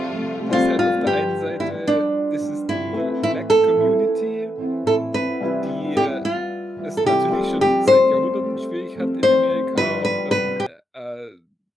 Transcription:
Already playing: C3 F3 G3 A3 C4 F4 A4 C5
0.10 A3 C4 G4
0.37 A3 C4 G4
0.49 F3 G3 A3 C4 F4 C5
0.53 G4
0.77 F3 A3 C4 F4 G4
0.91 A3 C4 G4
1.02 G2 D3 F3 G3 D4 F4
1.06 G3 B3 G4 B4
1.46 F3 G3 B3 G4
1.58 G2 D3 F3 G3 B3 E4 G4
1.73 F3 G3 B3 G4
1.86 F3 G3 B3 D4 G4
2.40 F3 G3 B3 G4
2.68 G2 D3 F3 G3 B3 E4 G4
2.93 E3 A3 B3 C4 E4
2.97 B4
3.08 B3 C4 E4
3.22 A2 E3 B3 C4 E4
3.50 A4
3.61 B3 C4 E4
3.76 A2 E3 B3 C4 E4
3.89 B3 C4 E4
4.02 E3 B3 C4 E4
4.57 E3 B3 C4 E4
4.84 A2 E3 B3 C4 E4 A4
5.12 E3 B3 C4 E4 B4
5.26 B3 C4 E4
5.40 C3 E3 G3 B3 C4 E4 B4 E5
5.81 G3 B3 E4
5.95 C3 E3 G3 B3 E4 G4
6.08 G3 B3 E4
6.21 E3 G3 B3 E4 F4
6.37 G3 B3
6.76 E3 G3 B3 E4
6.97 A4
7.04 C3 E3 G3 B3 E4 G4
7.30 F3 G3 A3 C4 F4 A4
7.34 C4 G4
7.45 A3 C4 G4
7.59 F3 A3 C4 G4
7.88 C5
7.99 A3 C4 G4
8.13 F3 A3 C4 G4
8.27 A3 C4 G4
8.40 F3 A3 C4 G4
8.54 A3 C4 G4
8.95 F3 A3 C4 G4
9.22 F3 A3 C4 G4 C5
9.49 F3 A3 C4 G4
9.64 A3 C4 G4
9.75 G2 D3 F3 G3 D4 F4 B4
9.79 B3 G4 B4
10.05 B4
10.18 F3 G3 B3 G4
10.31 G2 D3 F3 G3 B3 G4 B4
10.45 F3 G3 B3 G4
10.58 F3 G3 B3 G4

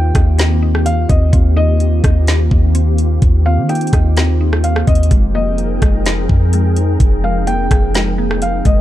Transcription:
Already playing: D#2 D#3 A#3 C4 D#4 F4 G4 G5
0.15 D#2 D#5, kick, cross-stick, closed hi-hat
0.38 C4, snare, closed hi-hat
0.62 D#4
0.75 cross-stick
0.86 F5, closed hi-hat
1.09 D#2 C4 D#5, kick, closed hi-hat
1.33 D#2 C4, kick, closed hi-hat
1.56 D#4 D#5
1.80 closed hi-hat
2.04 D#2 C4, kick, cross-stick, closed hi-hat
2.27 snare, closed hi-hat
2.51 D#2, kick
2.75 C4, closed hi-hat
2.98 closed hi-hat
3.22 D#2, kick, closed hi-hat
3.46 C4 F5
3.57 D#3
3.69 D#4 G5, closed hi-hat
3.75 closed hi-hat
3.81 closed hi-hat
3.87 closed hi-hat
3.93 D#2 D#5, kick, cross-stick, closed hi-hat
4.17 C4, snare, closed hi-hat
4.41 D#4
4.53 cross-stick
4.64 F5, closed hi-hat
4.76 cross-stick
4.87 D#2 C4 D#5, kick, closed hi-hat
4.95 closed hi-hat
5.03 closed hi-hat
5.11 F1 F3 G#3 D#4 G#4 A#4 G5, kick, closed hi-hat
5.35 A#3 D#5
5.58 closed hi-hat
5.82 F1 G#3, kick, cross-stick, closed hi-hat
6.06 snare, closed hi-hat
6.29 F2, kick
6.53 G#3, closed hi-hat
6.76 closed hi-hat
7.00 F1, kick, closed hi-hat
7.24 G#3 F5
7.47 A#3 G5, closed hi-hat
7.71 F1 G#4, kick, cross-stick, closed hi-hat
7.94 G#3, snare, closed hi-hat
8.18 A#3
8.31 cross-stick
8.42 F5, closed hi-hat
8.65 F1 G#3 D#5, kick, closed hi-hat

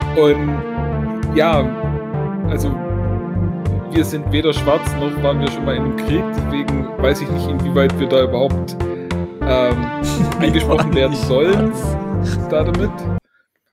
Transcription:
Already playing: D4
0.02 D2 D3 F3 E4 A4, cajon bass
0.32 D2, cajon slap
0.47 D2 A#3
0.62 cajon slap
0.77 D2
0.93 D2 A3, cajon slap
1.23 D2, cajon bass
1.53 D2, cajon bass
1.83 D2, cajon slap
2.14 D2 G3, cajon slap
2.44 G1 F3 G3 A#3 F4, cajon slap
2.59 G1
2.74 cajon slap
2.89 G1
3.05 G1, cajon slap
3.35 G1, cajon slap
3.65 G1, cajon bass
3.95 G2, cajon bass
4.26 G1, cajon slap
4.56 C2 D4, cajon bass
4.87 D2 F3 E4 A4, cajon bass
5.17 D2, cajon slap
5.32 D2 A#3
5.47 cajon slap
5.62 D2
5.77 D2 A3, cajon slap
6.08 D2, cajon bass
6.38 D2, cajon bass
6.68 D2, cajon slap
6.99 D2 G3, cajon slap
7.29 F2 C3 F3 G3 F4 A4, cajon slap
7.44 F2
7.59 cajon bass
7.74 F2
7.90 F2, cajon slap
8.20 F2, cajon slap
8.50 F2, cajon bass
8.80 F3, cajon bass
9.11 F2, cajon slap
9.41 C2 D4, cajon slap
9.71 D2 D3 F3 E4, cajon bass
10.01 D2, cajon slap
10.17 D2 A#3
10.32 cajon slap
10.47 D2
10.62 D2 A3, cajon slap
10.93 D2, cajon bass
11.23 D2 A3, cajon bass
11.53 D2, cajon slap
11.83 D2 G3, cajon slap
12.14 G1 F3 G3 A#3 F4, cajon slap
12.29 G1
12.44 cajon slap
12.59 G1
12.74 G1, cajon slap
13.05 G1, cajon slap

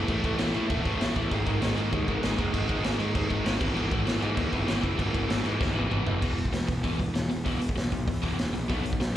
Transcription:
0.08 A1 A2 E3 A3, kick, crash
0.24 A1 A2 E3 A3, kick, crash
0.39 A1 A2 E3 A3, snare, crash
0.54 A2 E3 A3, crash
0.70 E1 A2 E3 A3, kick, crash
0.85 A1 A2 E3 A3, kick, crash
1.00 A1 A2 E3 A3, snare, crash
1.15 A1 A2 E3 A3, kick, crash
1.31 G#1 G#2 D#3 G#3, kick, crash
1.46 G#1 G#2 D#3 G#3, kick, crash
1.61 G#1 G#2 D#3 G#3, snare, crash
1.76 G#2 D#3 G#3, crash
1.92 D#2 G#2 D#3 G#3, kick, crash
2.07 G#1 G#2 D#3 G#3, kick, crash
2.23 G#1 G#2 D#3 G#3, snare, crash
2.38 F#1 G#2 D#3 G#3, kick, crash
2.53 G#1 G#2 D#3 G#3, kick, crash
2.68 G#1 G#2 D#3 G#3, kick, crash
2.83 G#1 G#2 D#3 G#3, snare, crash
2.98 G#2 D#3 G#3, crash
3.14 D#2 G#2 D#3 G#3, kick, crash
3.29 G#1 G#2 D#3 G#3, kick, crash
3.45 G#1 G#2 D#3 G#3, snare, crash
3.60 G#1 E2 B2 E3, kick, crash
3.74 G#1 E2 B2 E3, crash
3.90 G#1 E2 B2 E3, kick, crash
4.05 G#1 E2 B2 E3, snare, crash
4.20 E2 G#2 B2 E3, crash
4.36 D#2 E2 B2 E3, kick, crash
4.52 G#1 E2 B2 E3, kick, crash
4.67 G#1 E2 B2 E3, snare, crash
4.82 F#1 E2 B2 E3, kick, crash
4.97 G#1 E2 B2 E3, kick, crash
5.13 G#1 E2 B2 E3, kick, crash
5.28 G#1 E2 B2 E3, snare, crash
5.44 E2 G#2 B2 E3, crash
5.60 D#2 E2 B2 E3, kick, snare
5.74 G#1 E2 B2 E3, high tom
5.90 G#1 E2 B2 E3, mid tom
6.05 F#1 E2 B2 E3, floor tom
6.21 E1 E2 B2 E3, kick, crash
6.37 E1 E2 B2, open hi-hat
6.45 kick
6.52 E1 E2 B2, snare, open hi-hat
6.67 E1 E2 B2, kick, open hi-hat
6.84 E1 E2 B2 E3, kick, open hi-hat
6.98 E1 E2 B2, kick, open hi-hat
7.14 E1 E2 B2, snare, open hi-hat
7.30 E1 E2 B2, open hi-hat
7.45 E1 E2 B2 E3, kick, open hi-hat
7.60 E1 E2 B2, open hi-hat
7.69 kick
7.76 B1 E2 B2, snare, open hi-hat
7.92 B1 E2 B2, kick, open hi-hat
8.07 E2 B2, kick, open hi-hat
8.22 E1 E2 B2 E3, kick, open hi-hat
8.38 E1 E2 B2, snare, open hi-hat
8.53 A#1 E2 B2, open hi-hat
8.69 B1 B2 F#3 B3, kick, open hi-hat
8.84 B1 B2 F#3, open hi-hat
8.93 kick
9.00 B1 B2 F#3, snare, open hi-hat

